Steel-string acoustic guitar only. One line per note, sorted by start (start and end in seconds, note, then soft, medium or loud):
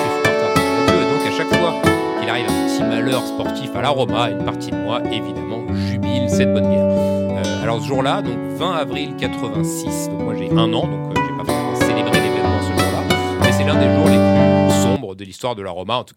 0.00 0.49 D3 medium
0.00 1.83 F#4 medium
0.00 1.51 A4 medium
0.55 1.80 C#4 medium
0.88 1.45 F#3 medium
1.51 1.80 A4 medium
1.83 2.41 F#2 medium
1.83 3.72 E4 medium
2.49 3.73 C#4 medium
2.79 3.38 F#3 medium
3.45 3.73 A4 medium
3.75 5.68 B2 soft
4.09 4.71 D4 soft
4.40 5.69 F#3 soft
4.72 5.36 D4 soft
5.05 5.65 F#4 medium
5.36 6.02 D4 soft
5.68 7.58 G2 medium
6.03 6.64 D4 soft
6.32 7.58 G3 medium
6.64 7.29 D4 medium
6.97 7.58 A4 medium
7.29 7.44 B3 soft
7.44 7.61 D4 soft
7.61 9.51 D3 medium
7.94 8.58 C#4 soft
8.25 9.55 F#3 medium
8.59 9.22 C#4 soft
8.93 9.52 F#4 soft
9.23 9.52 C#4 medium
9.55 10.49 E3 medium
9.86 11.44 D4 soft
10.19 11.44 B3 medium
10.51 10.82 E3 soft
10.82 11.15 D3 soft
11.16 11.47 C#3 medium
11.47 12.44 B2 medium
11.81 13.73 D4 medium
12.13 13.07 F#3 medium
12.44 13.39 F#2 medium
12.77 13.38 F#4 medium
13.09 13.41 F#3 medium
13.39 14.96 G2 medium
13.73 14.96 D4 medium
14.04 14.96 G3 medium
14.36 14.96 D3 medium
14.69 14.96 A4 medium